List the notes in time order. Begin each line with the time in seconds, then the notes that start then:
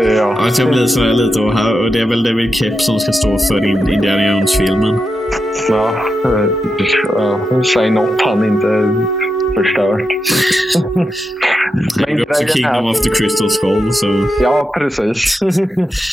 Already playing: F#4
0.63 C#4
2.71 E5
2.77 D#5
3.43 E5
3.50 F#4
3.57 E5
3.65 F#4
3.75 E5
3.82 F#4
3.91 E5
4.00 F#4
4.06 E5
4.43 F#4
5.07 A4
6.64 G#4
7.18 F#4
12.92 A4
12.98 G#4
13.06 A4
13.21 A4
13.82 G#4